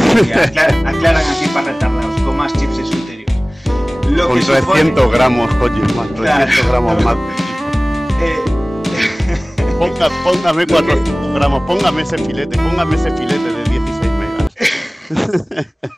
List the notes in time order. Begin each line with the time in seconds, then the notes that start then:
Already playing: B1 D#3 A3 B3 D4 G4
0.33 A1, closed hi-hat
0.68 E2 E3 G3 B3 D4 E4, kick, closed hi-hat
0.72 E4
0.93 G4
1.03 F4, kick
1.07 F#4, closed hi-hat
1.44 E4, snare, closed hi-hat
1.65 D2 D4, closed hi-hat
1.80 D2 E4, kick, closed hi-hat
2.02 closed hi-hat
2.17 C2, kick, closed hi-hat
2.40 A1
2.54 A1 E3 A3 C4 D4 G4, kick, closed hi-hat
2.91 snare, closed hi-hat
3.28 G1, kick, closed hi-hat
3.65 F1 F3 A3 B3 C4 D4 A4, kick, closed hi-hat
3.88 closed hi-hat
4.03 kick, closed hi-hat
4.12 D4
4.17 C4
4.41 snare, closed hi-hat
4.61 closed hi-hat
4.76 F1 F#3 A3 C4 D4 A4, closed hi-hat
4.99 kick, closed hi-hat
5.14 F#1 F#3 A3 C4 D4 A4, closed hi-hat
5.51 A1, kick, closed hi-hat
5.73 G1
5.88 B1 D#3 A3 B3 D4 G4, snare, closed hi-hat
6.10 A1
6.25 B1, closed hi-hat
6.63 E2 B3, kick, closed hi-hat
6.98 E3 G3 B3 D4 G4, kick, closed hi-hat
7.12 C4
7.37 snare, closed hi-hat
7.58 D2 D4, closed hi-hat
7.73 D2, kick, closed hi-hat
7.94 closed hi-hat
8.10 C2 C4, kick, closed hi-hat
8.32 A1
8.45 A1 E3 A3 C4 D4 F#4, kick, closed hi-hat
8.54 G4
8.85 snare, closed hi-hat
9.20 G1, kick, closed hi-hat
9.57 F1 F3 A3 B3 C4 D4 A4, kick, closed hi-hat
9.96 closed hi-hat
10.10 C4
10.33 snare, closed hi-hat
10.53 closed hi-hat
10.69 F1 F#3 A3 C4 D4 E4 A4, closed hi-hat
10.90 kick, closed hi-hat
11.05 F#1 F#3 A3 C4 D4 A4, closed hi-hat
11.10 D4
11.42 kick, closed hi-hat
11.46 C4
11.69 B3
11.79 B1, snare, closed hi-hat
12.17 A1 E3 G3 B3 D4 G4, closed hi-hat
12.54 E2, kick, closed hi-hat
12.58 E4
12.79 G4
12.90 E3 G3 B3 D4 E4, kick, closed hi-hat
12.96 F#4
13.29 snare, closed hi-hat
13.33 E4
13.50 D2, closed hi-hat
13.55 D4
13.65 D2, kick, closed hi-hat
13.70 E4
13.87 closed hi-hat
14.02 C2, kick, closed hi-hat
14.25 A1
14.39 A1 E3 A3 C4 D4 G4, kick, closed hi-hat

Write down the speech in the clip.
Y aclar aclaran aquí para retardados, con más chips en su interior. Lo con que 300 supone... gramos, coño, más 300 claro. gramos más. Eh, Ponga, póngame 400 que... gramos, póngame ese filete, póngame ese filete de 16 megas.